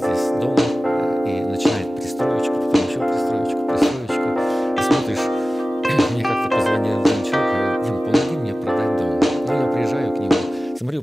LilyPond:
<<
  \new Staff \with { instrumentName = "Clean electric guitar" } { \time 4/4 \key d \phrygian \tempo 4 = 111 r1 | r1 | r8. g'8 r4. c''8 r16 g'8 | c''16 c''16 r4 g'8. r4. r16 |
r1 | }
  \new Staff \with { instrumentName = "Tine electric piano" } { \time 4/4 \key d \phrygian <c' d' f' a' d''>4. <c' d' f' a' f''>2~ <c' d' f' a' f''>8 | <c' d' f' a' d''>4. <c' d' f' a' f''>4~ <c' d' f' a' f''>16 <c' d' f' a' d''>16 r8 <c' d' f' a' f''>8 | <c' ees' f' bes' d''>4. <c' ees' f' bes' ees''>2~ <c' ees' f' bes' ees''>8 | <c' ees' f' bes' d''>4. <c' ees' f' bes' ees''>2~ <c' ees' f' bes' ees''>8 |
<c' d' f' a' d''>4. <c' d' f' a' f''>2~ <c' d' f' a' f''>8 | }
  \new DrumStaff \with { instrumentName = "Drums" } \drummode { \time 4/4 r4 sn4 r4 sn4 | r4 sn4 r4 sn4 | r4 sn4 r4 sn4 | r4 sn4 r4 sn4 |
r4 sn4 r4 sn4 | }
>>